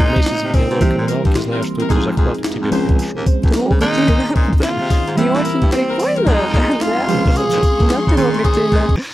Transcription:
Already playing: fm electric piano C#3 G#3 A#3 C4 D#4, tenor saxophone D#4
0.00 baritone saxophone A#2, horn section C#4 D#4 G#4 C5
0.16 kick, closed hi-hat
0.26 baritone saxophone C3, snare, clap, closed hi-hat, tambourine
0.44 baritone saxophone C3
0.54 tenor saxophone C4, horn section C#4 D#4 G#4 C5, kick, open hi-hat, tambourine
0.71 baritone saxophone G#2, closed hi-hat
0.80 baritone saxophone C3, fm electric piano E3 G3 A#3 C4 G4, kick, closed hi-hat, tambourine
0.98 baritone saxophone A#2
1.08 horn section C4 E4 A#4, closed hi-hat, tambourine
1.25 baritone saxophone G2, kick, closed hi-hat
1.35 fm electric piano C6, snare, clap, closed hi-hat, tambourine
1.52 horn section C4 E4 A#4
1.63 closed hi-hat, tambourine
1.79 horn section C4 E4 A#4, closed hi-hat
1.90 baritone saxophone F2, fm electric piano F3 G#3 C4 D#4 G#4, horn section D#4 F4 G#4, kick, closed hi-hat, tambourine
2.17 baritone saxophone F2, horn section D#4 F4 G#4, kick, closed hi-hat
2.35 closed hi-hat
2.44 baritone saxophone F2, snare, clap, closed hi-hat, tambourine
2.62 baritone saxophone F2
2.71 baritone saxophone C#2, fm electric piano F3 G#3 C4 C#4 G#4, horn section C#4 F4 C5, open hi-hat, tambourine
2.89 kick, closed hi-hat
2.99 closed hi-hat, tambourine
3.16 baritone saxophone D#2
3.26 fm electric piano C5, kick, closed hi-hat, tambourine
3.43 baritone saxophone C#2, kick, closed hi-hat
3.53 fm electric piano A#4, snare, clap, closed hi-hat, tambourine
3.71 baritone saxophone C#3, fm electric piano G#4, kick
3.80 baritone saxophone A#2, fm electric piano D#3 A#3 C4 C#4 G#4, tenor saxophone D#4, closed hi-hat, tambourine
3.98 closed hi-hat
4.08 horn section C#4 D#4 G#4 C5, kick, closed hi-hat, tambourine
4.35 baritone saxophone A#2, horn section C#4 D#4 G#4 C5, kick, closed hi-hat
4.53 kick, closed hi-hat
4.63 baritone saxophone C3, tenor saxophone F4, snare, clap, closed hi-hat, tambourine
4.80 baritone saxophone C3
4.90 horn section C#4 D#4 G#4 C5, kick, open hi-hat, tambourine
5.07 baritone saxophone G#2, closed hi-hat
5.16 baritone saxophone C3, fm electric piano E3 G3 A#3 C4 G4, tenor saxophone E4, closed hi-hat, tambourine
5.35 baritone saxophone A#2, snare
5.44 horn section C4 E4 A#4, closed hi-hat, tambourine
5.62 baritone saxophone G2, kick, closed hi-hat
5.72 tenor saxophone C4, snare, clap, closed hi-hat, tambourine
5.89 horn section C4 E4 A#4
5.99 open hi-hat, tambourine
6.16 horn section C4 E4 A#4, closed hi-hat
6.26 baritone saxophone F2, fm electric piano F3 G#3 C4 D#4 G#4, horn section D#4 F4 G#4, tenor saxophone D#4, string section F4 D#5 G#5 C6, kick, closed hi-hat, tambourine
6.54 baritone saxophone F2, horn section D#4 F4 G#4, kick, closed hi-hat
6.71 closed hi-hat
6.81 baritone saxophone F2, tenor saxophone F4, snare, clap, closed hi-hat, tambourine
6.98 baritone saxophone F2
7.08 baritone saxophone C#2, fm electric piano F3 G#3 C4 C#4 G#4, horn section C#4 F4 C5, string section G#4 F5 C#6, open hi-hat, tambourine
7.26 kick, closed hi-hat
7.36 tenor saxophone G#4, closed hi-hat, tambourine
7.53 baritone saxophone D#2
7.63 kick, closed hi-hat, tambourine
7.80 baritone saxophone C#2, kick, closed hi-hat
7.90 snare, clap, closed hi-hat, tambourine
8.07 baritone saxophone C#3, kick
8.16 baritone saxophone A#2, fm electric piano D#3 A#3 C4 C#4 G#4, string section D#5, closed hi-hat, tambourine
8.34 closed hi-hat
8.44 horn section C#4 D#4 G#4 C5, tenor saxophone G#4, kick, closed hi-hat, tambourine
8.72 baritone saxophone A#2, horn section C#4 D#4 G#4 C5, kick, closed hi-hat
8.89 kick, closed hi-hat

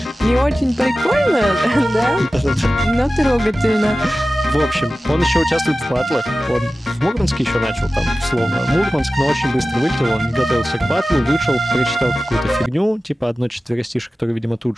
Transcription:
0.05 transistor combo organ C4 D#4 G4
0.20 upright bass C2, transistor combo organ C4 D#4 G4, cowbell, high conga, low conga, short guiro
0.36 short guiro
0.51 upright bass D#2, cowbell, high conga, low conga, long guiro
0.81 transistor combo organ A#3 D#4 G4, accordion A#5, cowbell, high conga, short guiro
0.96 transistor combo organ A#3 D#4 G4, accordion F5, short guiro
1.11 upright bass G2, cowbell, high conga, low conga, long guiro
1.26 transistor combo organ A#3 D#4 G4, high conga
1.42 upright bass D#2, transistor combo organ A#3 D#4 G4, accordion D#5, cowbell, high conga, low conga, low timbale, short guiro
1.56 short guiro
1.72 upright bass A#1, accordion A#4, cowbell, high conga, long guiro
1.97 accordion A4
2.02 transistor combo organ A#3 C#4 F4, accordion A#4, cowbell, high conga, short guiro
2.17 transistor combo organ A#3 C#4 F4, short guiro
2.33 upright bass C#2, cowbell, high conga, low conga, long guiro
2.47 upright bass G#1, transistor combo organ A#3 C#4 F4
2.63 upright bass G1, transistor combo organ A#3 C#4 F4, cowbell, high conga, low timbale, short guiro
2.77 upright bass F1, accordion F5, short guiro
2.92 upright bass F1, accordion F5, high timbale, long guiro
3.09 accordion G#5
3.23 transistor combo organ C4 F4 G#4, high conga, high timbale, short guiro
3.39 transistor combo organ C4 F4 G#4, accordion F5, high timbale, short guiro
3.54 upright bass G#1, accordion F5, low conga, high timbale, long guiro
3.68 transistor combo organ C4 F4 G#4, high conga
3.84 upright bass F1, transistor combo organ C4 F4 G#4, high conga, low conga, high timbale, low timbale, short guiro
3.99 accordion D#5, high timbale, short guiro
4.13 upright bass C2, high timbale, long guiro
4.44 transistor combo organ C4 D#4 G4, high conga, high timbale, short guiro
4.59 transistor combo organ C4 D#4 G4, high timbale, short guiro
4.74 upright bass D#2, low conga, high timbale, long guiro
4.90 transistor combo organ C4 D#4 G4, high conga
5.05 upright bass C2, transistor combo organ C4 D#4 G4, high conga, high timbale, low timbale, short guiro
5.20 accordion A#5, high timbale, short guiro
5.35 upright bass D#2, high timbale, long guiro
5.51 accordion G5
5.65 transistor combo organ A#3 D#4 G4, high conga, high timbale, short guiro
5.80 transistor combo organ A#3 D#4 G4, accordion G5, high timbale, short guiro
5.96 upright bass G2, accordion F5, low conga, high timbale, long guiro
6.11 transistor combo organ A#3 D#4 G4
6.26 upright bass C2, transistor combo organ A#3 D#4 G4, accordion D#5, high conga, high timbale, short guiro
6.40 accordion C#5, high timbale, short guiro
6.55 upright bass A#1, high timbale, long guiro
6.86 transistor combo organ C#4 F4 A#4, high conga, high timbale, short guiro
7.01 transistor combo organ C#4 F4 A#4, high timbale, short guiro
7.16 upright bass C#2, low conga, high timbale, long guiro
7.31 transistor combo organ C#4 F4 A#4, high conga
7.46 upright bass A#1, transistor combo organ C#4 F4 A#4, high conga, high timbale, low timbale, short guiro
7.61 accordion F5, high timbale, short guiro
7.76 upright bass F1, accordion F5, high timbale, long guiro
7.93 accordion G#5
8.06 transistor combo organ C4 F4 G#4, high conga, high timbale, short guiro
8.21 transistor combo organ C4 F4 G#4, accordion F5, high timbale, short guiro
8.36 upright bass G#1, accordion F5, low conga, high timbale, long guiro
8.52 transistor combo organ C4 F4 G#4, high conga
8.67 upright bass A#1, transistor combo organ C4 F4 G#4, high conga, low conga, high timbale, low timbale, short guiro
8.82 accordion G5, high timbale, short guiro
8.98 upright bass C2, accordion G5, high timbale, long guiro
9.13 accordion A#5
9.28 transistor combo organ C4 D#4 G4, high conga, high timbale, short guiro
9.42 transistor combo organ C4 D#4 G4, accordion G5, high timbale, short guiro
9.57 upright bass D#2, accordion G5, low conga, high timbale, long guiro
9.74 transistor combo organ C4 D#4 G4, high conga
9.88 upright bass C2, transistor combo organ C4 D#4 G4, high conga, high timbale, low timbale, short guiro
10.03 accordion F5, high timbale, short guiro
10.18 upright bass D#2, accordion F5, high timbale, long guiro
10.33 accordion D#5
10.49 transistor combo organ A#3 D#4 G4, high conga, high timbale, short guiro
10.64 transistor combo organ A#3 D#4 G4, accordion G5, high timbale, short guiro
10.80 upright bass G2, accordion F5, low conga, high timbale, long guiro
10.95 transistor combo organ A#3 D#4 G4
11.00 accordion D#5
11.10 upright bass C2, transistor combo organ A#3 D#4 G4, high conga, low conga, high timbale, short guiro
11.26 accordion F5, high timbale, short guiro
11.41 upright bass A#1, high timbale, long guiro
11.71 transistor combo organ A#3 C#4 F4, high conga, high timbale, short guiro
11.86 transistor combo organ A#3 C#4 F4, high timbale, short guiro
12.01 upright bass C#2, low conga, high timbale, long guiro
12.15 transistor combo organ A#3 C#4 F4
12.31 upright bass A#1, transistor combo organ A#3 C#4 G4, accordion A#4 D#5, high conga, high timbale, low timbale, short guiro
12.47 accordion C5 D#5, high timbale, short guiro
12.61 upright bass F1, cowbell, high conga, long guiro

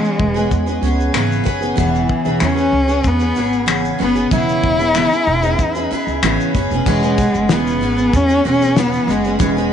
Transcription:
Already playing: steel-string acoustic guitar C#3 E3 B3 C#4 G#4 B4, cello G#3
0.04 shaker
0.19 upright bass E1, kick
0.34 steel-string acoustic guitar B3 C#4 G#4 B4, shaker
0.51 upright bass E2, kick, shaker
0.66 steel-string acoustic guitar B3 C#4 G#4 B4, shaker
0.82 upright bass C#2, steel-string acoustic guitar B3 C#4 B4, shaker
0.86 steel-string acoustic guitar G#4
1.00 shaker
1.14 upright bass G#1, steel-string acoustic guitar C#3 E3 B3 C#4 G#4 B4, finger snap, shaker
1.32 shaker
1.44 upright bass F#1, steel-string acoustic guitar B3 C#4 G#4 B4, kick, shaker
1.61 steel-string acoustic guitar B3 C#4 G#4 B4, shaker
1.76 upright bass E1, steel-string acoustic guitar C#3 E3 B3 C#4 G#4 B4, kick, shaker
1.80 cello E3
1.95 shaker
2.09 kick
2.25 upright bass E1, steel-string acoustic guitar B3 C#4 G#4 B4, shaker
2.40 upright bass E2, steel-string acoustic guitar C#3 E3 B3 C#4 G#4 B4, finger snap, shaker
2.45 cello C#4
2.55 steel-string acoustic guitar B3 C#4 G#4 B4, shaker
2.72 upright bass C#2
2.88 steel-string acoustic guitar B3 C#4 G#4 B4, shaker
3.04 upright bass E2, cello B3, kick, shaker
3.19 steel-string acoustic guitar B3 C#4 G#4 B4, shaker
3.35 upright bass G#1, steel-string acoustic guitar B3 C#4 G#4 B4, shaker
3.53 shaker
3.66 steel-string acoustic guitar C#3 E3 B3 C#4 G#4 B4, finger snap, shaker
3.85 shaker
3.99 upright bass F#1, steel-string acoustic guitar B3 C#4 G#4 B4, cello B3
4.15 steel-string acoustic guitar B3 C#4 G#4 B4, shaker
4.31 upright bass E1, steel-string acoustic guitar C#3 E3 B3 C#4 G#4 B4, cello E4, kick, shaker
4.49 shaker
4.63 upright bass E1, kick
4.79 steel-string acoustic guitar B3 C#4 G#4 B4, shaker
4.94 steel-string acoustic guitar C#3 E3 B3 C#4 G#4 B4, finger snap, shaker
5.11 steel-string acoustic guitar B3 C#4 G#4 B4, shaker
5.27 upright bass E1
5.42 steel-string acoustic guitar B3 C#4 G#4 B4, shaker
5.59 upright bass E2, kick, shaker
5.75 steel-string acoustic guitar B3 C#4 G#4 B4, shaker
5.91 steel-string acoustic guitar B3 C#4 G#4 B4, muted upright bass stroke
6.07 upright bass C#2, shaker
6.22 upright bass G#1, steel-string acoustic guitar C#3 E3 B3 C#4 G#4 B4, finger snap, shaker
6.40 shaker
6.55 upright bass F#1, steel-string acoustic guitar B3 C#4 G#4 B4, kick, shaker
6.71 upright bass E1, steel-string acoustic guitar B3 C#4 G#4 B4, shaker
6.86 upright bass E1, steel-string acoustic guitar C#3 E3 B3 C#4 G#4 B4, cello G#3, kick, crash
7.03 steel-string acoustic guitar B3 C#4 G#4 B4, shaker
7.18 steel-string acoustic guitar B3 C#4 G#4 B4, kick, shaker
7.34 upright bass F#1, shaker
7.49 upright bass E1, steel-string acoustic guitar C#3 E3 B3 C#4 G#4 B4, cello B3, snare, shaker
7.67 shaker
7.81 upright bass G#1, steel-string acoustic guitar B3 C#4 G#4 B4
7.97 steel-string acoustic guitar B3 C#4 G#4 B4, shaker
8.13 upright bass E2, cello C#4, kick, shaker
8.28 steel-string acoustic guitar B3 C#4 G#4 B4, shaker
8.44 upright bass E1, steel-string acoustic guitar B3 C#4 G#4 B4
8.49 cello C#4
8.61 steel-string acoustic guitar B3 C#4 G#4 B4, shaker
8.77 steel-string acoustic guitar C#3 E3 B3 C#4 G#4 B4, cello B3, snare, shaker
8.93 shaker
9.07 upright bass F#1, cello G#3, steel-string acoustic guitar B3 C#4 G#4 B4, snare, shaker
9.24 steel-string acoustic guitar B3 C#4 G#4 B4, shaker
9.39 upright bass E1, steel-string acoustic guitar C#3 E3 B3 C#4 G#4 B4, cello G#3, kick, shaker
9.57 steel-string acoustic guitar B3 C#4 G#4 B4, shaker

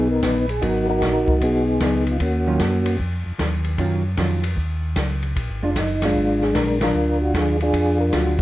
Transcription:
Already playing: tonewheel organ B1 B3 D#4
0.11 tonewheel organ A#4
0.22 tonewheel organ A#1 B4, kick, snare, hi-hat pedal, ride
0.49 tonewheel organ G#4, ride
0.61 tonewheel organ G#1 D#4 F#4 A#4, hollow-body jazz guitar F#3 B3 D#4, kick, ride
0.89 tonewheel organ D#4 F#4 A#4
1.01 tonewheel organ A#1, kick, snare, hi-hat pedal, ride
1.27 tonewheel organ A#1, kick
1.41 tonewheel organ B1 B3 D#4 G#4, kick, ride
1.80 tonewheel organ C#2, kick, snare, hi-hat pedal, ride
2.07 ride
2.11 tonewheel organ F4
2.20 tonewheel organ D#2 A#3 C#4 F#4, kick, ride
2.47 hollow-body jazz guitar D#3 F#3 C#4 F4
2.60 tonewheel organ F#2, kick, snare, hi-hat pedal, ride
2.86 ride
2.99 tonewheel organ F2, kick
3.26 tonewheel organ F2
3.39 tonewheel organ D#2, kick, snare, hi-hat pedal, ride
3.65 ride
3.78 tonewheel organ F#2, hollow-body jazz guitar D#3 F#3 C#4 F4, kick, ride
4.17 tonewheel organ F2, hollow-body jazz guitar D#3 F#3 C#4 F4, kick, snare, hi-hat pedal, ride
4.44 ride
4.57 tonewheel organ D#2, kick
4.96 tonewheel organ C#2, kick, snare, hi-hat pedal, ride
5.23 ride
5.36 tonewheel organ A#1, kick, ride
5.49 tonewheel organ G#1
5.62 tonewheel organ F1 D4, hollow-body jazz guitar G#3 D4 F4
5.75 tonewheel organ F#1 D#4, kick, snare, hi-hat pedal, ride
6.02 tonewheel organ G#3 D4 F4, snare, ride
6.15 tonewheel organ G#1, kick
6.41 tonewheel organ G#4, snare
6.54 tonewheel organ A#1 A#4, kick, snare, hi-hat pedal, ride
6.81 tonewheel organ D4 F4 A#4, snare, ride
6.94 tonewheel organ D2
7.21 tonewheel organ F#4
7.34 tonewheel organ D#2 G#4, kick, snare, hi-hat pedal, ride
7.61 tonewheel organ D4 F4 G#4, ride
7.73 tonewheel organ F2, kick, ride
8.00 tonewheel organ A#4
8.13 tonewheel organ D2 F#4, hollow-body jazz guitar G#3 D4 F4, kick, snare, hi-hat pedal, ride

